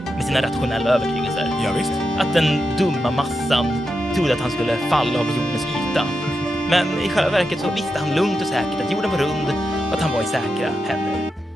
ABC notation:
X:1
M:4/4
L:1/16
Q:1/4=64
K:Gm
V:1 name="Synth pluck"
G B g B G B d z G B d g G d g d | D F d F D F A z D F A d D A d A | E G e G E G B z E G B e E B e B |]
V:2 name="Violin"
G16 | F16 | G16 |]
V:3 name="Cello"
D2 C2 B,2 D2 D4 C2 B,2 | D2 E2 D4 C2 D6 | E4 D2 E2 G4 F2 E2 |]
V:4 name="Viola"
B,16 | D16 | E16 |]
V:5 name="Felt piano"
g6 c'2 b6 g2 | f4 g4 a8 | g6 c'2 b6 g2 |]
V:6 name="Felt piano" clef=bass
G,, D, B, G D, E, D, B, G,, D, B, G D, E, D, B, | G,, D, A, F D, E, D, A, G,, D, A, F D, E, D, A, | G,, G, B, G G, A, G, B, G,, G, B, G G, A, G, B, |]